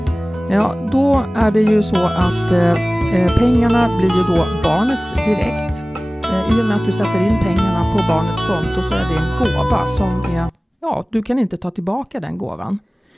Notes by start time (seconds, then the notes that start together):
Already playing: B3 E4 G#4 B4 E5
0.07 E2 G#3, kick, shaker
0.33 B3 B4, shaker
0.46 shaker
0.60 E4 G#4, cross-stick, shaker
0.86 F#2 B3 B4, shaker
1.01 shaker
1.14 E4 G#4, kick, shaker
1.41 E2 G#3 B4, kick, shaker
1.67 B3 E5, cross-stick, shaker
1.94 E4 G#4 B4, shaker
2.21 A1 A2 A3 F#4, kick, crash
2.47 C#4 E4, shaker
2.74 E4 C#5, cross-stick, shaker
3.01 B1 C#4 E4, kick, shaker
3.28 A1 E4 A4 E5, kick, shaker
3.54 C#4 C#5, kick, shaker
3.70 A4
3.81 E4, cross-stick, shaker
4.08 A3 G#4 C#5, cross-stick, shaker
4.35 D2 D3 A3, shaker
4.61 D4 F#4, shaker
4.75 shaker
4.88 F#4 A4, cross-stick, shaker
5.15 E2 D4 F#4, kick, shaker
5.42 D2 F#4 E5, kick, shaker
5.56 F#5
5.69 D4 A4, kick, shaker
5.83 shaker
5.95 F#4, cross-stick, shaker
6.22 A3 E4 A4, shaker
6.49 A1 A2 A3 F#4, kick, shaker
6.76 C#4 E4, shaker
7.03 E4 C#5, cross-stick, shaker
7.29 B1 C#4 E4, kick, shaker
7.56 A1 E4 A4 E5, kick, shaker
7.83 C#4 C#5, kick, shaker
7.98 A4
8.09 E4, cross-stick, shaker
8.36 A3 F#4 C#5, cross-stick, shaker
8.63 B1 B2 B3, shaker
8.90 D4 F#4, shaker
9.16 F#4 B4, cross-stick, shaker
9.43 C#2 D4 B4, kick, shaker
9.69 B1 F#4 F#5, kick, shaker
9.96 D4 A4, kick, shaker
10.11 B4
10.23 D4 F#4, cross-stick, shaker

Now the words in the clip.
Ja, då är det ju så att eh, eh, pengarna blir ju då barnets direkt. Eh, I och med att du sätter in pengarna på barnets konto så är det en gåva som är, ja, du kan inte ta tillbaka den gåvan.